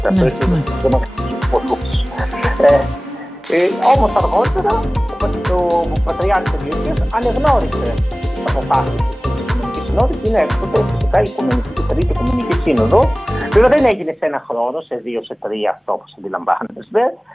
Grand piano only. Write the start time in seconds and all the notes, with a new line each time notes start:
0.30 G3 A#3 C4 F4 A#4
0.67 G3 A#3 C4 F4 A#4
1.17 G3 A#3 C4 F4 A#4
1.30 G3 A#3 C4 F4 A#4
2.32 G3 A#3 C4 F4 A#4
2.69 G3 A#3 C4 F4 A#4
3.69 G3 A#3 C4 F4 A#4
3.94 G3 A#3 D4 F4 A4
4.33 G3 A#3 D4 F4 A4
4.70 G3 A#3 D4 F4 A4
5.20 G3 A#3 D4 F4 A4
5.33 G3 A#3 D4 F4 A4
6.34 G3 A#3 D4 F4 A4
6.71 G3 A#3 D4 F4 A4
7.72 G3 A#3 D4 F4 A4
8.35 G3 A#3 C4 F4 A#4
8.73 G3 A#3 C4 F4 A#4
9.24 G3 A#3 C4 F4 A#4
9.37 G3 A#3 C4 F4 A#4
10.38 G3 A#3 C4 F4 A#4
10.75 G3 A#3 C4 F4 A#4
11.39 G3 A#3 C4 F4 D5
12.40 G3 A#3 D4 F4 A4
12.77 G3 A#3 D4 F4 A4
13.27 G3 A#3 D4 F4 A4
13.40 G3 A#3 D4 F4 A4